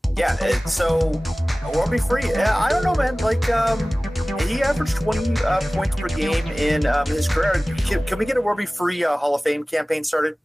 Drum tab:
HH |xxoxx-oxxxoxx-ox|xxoxx-oxxxoxx-ox|xxoxx-oxxxoxx-ox|xxoxx-oxxxoxxxox|
CP |----x-------x---|----x-------x---|----x-------x---|----x-------x---|
SD |----------------|----------------|----------------|----------------|
CG |-------O-O-----O|-------O-------O|-------O-O-----O|-------O-------O|
BD |o---o---o---o---|o---o---o---o---|o---o---o---o---|o---o---o---o-o-|

HH |o---------------|
CP |----------------|
SD |o---------------|
CG |----------------|
BD |o---------------|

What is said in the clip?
yeah, it- so World B. Free. I don't know, man. Like um, he averaged twenty uh, points per game in um, his career. Can, can we get a World B. Free uh, Hall of Fame campaign started?